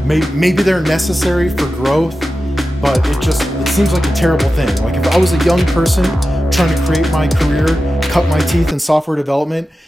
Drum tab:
HH |----------------|----------------|x-o-x---x-oxx-o-|x---x---xo-oxo--|
CP |----------------|----------------|--------x-------|--------x----x--|
SD |--o---o--o---o--|-o--o---o---o--o|-o---o--o---o---|o--o---o---o--o-|
BD |----------------|----------------|o--o------------|o--o---------o--|

HH |x-o-x---x-oxx-o-|x---x---xo-oxo--|
CP |--------x-------|--------x----x--|
SD |--o------o---o--|-o--o---o---o--o|
BD |o--o------------|o--o---------o--|